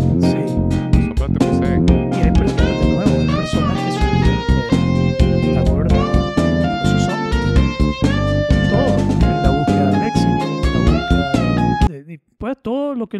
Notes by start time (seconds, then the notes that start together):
Already playing: F1 C3 F3 A#3 D#4
0.00 snare, closed hi-hat
0.10 F2
0.22 C3 F3 G#3 A#3 D#4 G4, closed hi-hat
0.47 closed hi-hat
0.57 F1
0.70 G#3 A#3 D#4 G4, snare, closed hi-hat
0.93 F1 G#3 A#3 D#4 G4, kick, closed hi-hat
1.17 muted fretless electric bass stroke, kick, closed hi-hat
1.28 F1
1.40 C3 F3 G#3 A#3 D#4 F4 G4, snare, closed hi-hat
1.53 F2
1.64 F1, closed hi-hat
1.76 F2
1.87 C3 F3 G#3 A#3 D#4 G4, kick, high tom
2.11 A#3 D#4 G4 F5, snare
2.23 F1, kick
2.35 G#3 A#3 D#4 G4 G#5, kick
2.47 snare
2.58 F1 C3 F3 G#3 A#3 C4 D#4 G4 C5, kick, closed hi-hat
2.82 D#2, kick, closed hi-hat
2.95 muted fretless electric bass stroke
3.05 D#2 C3 F3 G#3 A#3 C4 D#4 G4, snare, closed hi-hat
3.29 C4 D#4 G4 D#5, closed hi-hat
3.41 muted fretless electric bass stroke
3.53 F1 C3 F3 G#3 A#3 C4 D#4 G4, closed hi-hat
3.75 C4 D#4 G4, snare, closed hi-hat
3.97 G#3 C4 D#4 G4 G#4, closed hi-hat
4.01 kick
4.13 F1
4.22 A#1 G#3 C4 D#4 G4 A#4, kick, closed hi-hat
4.48 C2, kick, closed hi-hat
4.70 F1 C3 F3 G#3 A#3 C4 D#4 G4 C5, snare, closed hi-hat
4.95 C4 D#4 G4, closed hi-hat
5.18 F1 C3 F3 G#3 A#3 C4 D#4 F4 G4, kick, closed hi-hat
5.42 D#2 C4 D#4 G4 G5, closed hi-hat
5.54 F1
5.65 D#5, kick, closed hi-hat
5.89 G1 D3 F3 G3 A#3 C4 D4 F4 A4, kick, closed hi-hat
5.94 D5
6.13 F1, kick, closed hi-hat
6.26 muted fretless electric bass stroke
6.36 E2 D3 F3 G3 A#3 C4 D4 E4 A4, snare, closed hi-hat
6.61 A#3 D4 A4 F5, closed hi-hat
6.73 muted fretless electric bass stroke
6.82 G1 D3 F3 G3 A#3 C4 D4 F4 A4, closed hi-hat
7.08 A#3 D4 A4, closed hi-hat
7.31 F3 A#3 D4 A4 A#4, kick, closed hi-hat
7.44 G1
7.55 C2 F3 A#3 D4 A4 C5, kick, closed hi-hat
7.80 D2, kick, closed hi-hat
7.91 muted fretless electric bass stroke
8.02 G1 D3 F3 G3 A#3 C4 D4 A4 D5, snare, closed hi-hat
8.27 snare, closed hi-hat
8.49 G1 D3 F3 G3 A#3 C4 D4 F4 A4, kick, snare
8.63 snare
8.73 F1 A#3 D4 A4 F5, mid tom
8.86 G1, snare
8.97 A5, snare
9.09 snare
9.20 A#1 D#3 F3 G#3 C4 C#4 F4 G#4 F5, kick, closed hi-hat
9.44 G#1, kick, closed hi-hat
9.58 muted fretless electric bass stroke
9.67 G2 D#3 F3 A#3 C4 C#4 G#4, snare, closed hi-hat
9.91 C4 C#4 G#4 G#5, closed hi-hat
10.04 muted fretless electric bass stroke
10.15 A#1 D#3 F3 G#3 C4 C#4 F4 G#4, closed hi-hat
10.37 C4 C#4 G#4 C5, closed hi-hat
10.63 C#5, kick, snare, closed hi-hat
10.75 A#1
10.86 D#2 F3 C4 C#4 G#4 F5, kick, closed hi-hat
11.10 F2, kick, closed hi-hat
11.24 muted fretless electric bass stroke
11.33 A#1 D#3 F3 G#3 C4 C#4 F4 G#4, snare, closed hi-hat
11.42 D#5
11.58 G#5, closed hi-hat
11.80 A#1 D#3 F3 G#3 C4 C#4 G#4, kick, closed hi-hat